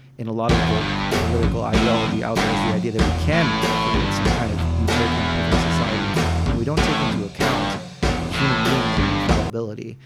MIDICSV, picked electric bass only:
0, 0, Header, 1, 3, 480
1, 0, Start_track
1, 0, Tempo, 626959
1, 380, Time_signature, 4, 2, 24, 8
1, 7272, End_track
2, 0, Start_track
2, 0, Title_t, "Picked electric bass"
2, 0, Program_c, 0, 34
2, 382, Note_on_c, 0, 28, 97
2, 604, Note_off_c, 0, 28, 0
2, 619, Note_on_c, 0, 31, 86
2, 842, Note_off_c, 0, 31, 0
2, 855, Note_on_c, 0, 28, 80
2, 1080, Note_off_c, 0, 28, 0
2, 1336, Note_on_c, 0, 33, 83
2, 1560, Note_off_c, 0, 33, 0
2, 1813, Note_on_c, 0, 31, 96
2, 2038, Note_off_c, 0, 31, 0
2, 2287, Note_on_c, 0, 28, 81
2, 2514, Note_off_c, 0, 28, 0
2, 2535, Note_on_c, 0, 33, 88
2, 2985, Note_off_c, 0, 33, 0
2, 3021, Note_on_c, 0, 31, 109
2, 3242, Note_off_c, 0, 31, 0
2, 3259, Note_on_c, 0, 28, 80
2, 3481, Note_off_c, 0, 28, 0
2, 3500, Note_on_c, 0, 28, 90
2, 3722, Note_off_c, 0, 28, 0
2, 3748, Note_on_c, 0, 28, 88
2, 4192, Note_off_c, 0, 28, 0
2, 4219, Note_on_c, 0, 28, 94
2, 4441, Note_off_c, 0, 28, 0
2, 4467, Note_on_c, 0, 31, 93
2, 4686, Note_off_c, 0, 31, 0
2, 4705, Note_on_c, 0, 28, 81
2, 4925, Note_off_c, 0, 28, 0
2, 5193, Note_on_c, 0, 33, 92
2, 5410, Note_off_c, 0, 33, 0
2, 5655, Note_on_c, 0, 31, 89
2, 5881, Note_off_c, 0, 31, 0
2, 6146, Note_on_c, 0, 28, 81
2, 6367, Note_off_c, 0, 28, 0
2, 6390, Note_on_c, 0, 33, 91
2, 6836, Note_off_c, 0, 33, 0
2, 6870, Note_on_c, 0, 31, 102
2, 7091, Note_off_c, 0, 31, 0
2, 7108, Note_on_c, 0, 28, 79
2, 7272, Note_off_c, 0, 28, 0
2, 7272, End_track
3, 0, Start_track
3, 0, Title_t, "Muted picked electric bass strokes"
3, 1099, Note_on_c, 9, 29, 43
3, 1176, Note_off_c, 9, 29, 0
3, 1576, Note_on_c, 9, 29, 43
3, 1652, Note_off_c, 9, 29, 0
3, 4945, Note_on_c, 9, 29, 46
3, 5022, Note_off_c, 9, 29, 0
3, 5430, Note_on_c, 9, 29, 44
3, 5506, Note_off_c, 9, 29, 0
3, 7272, End_track
0, 0, End_of_file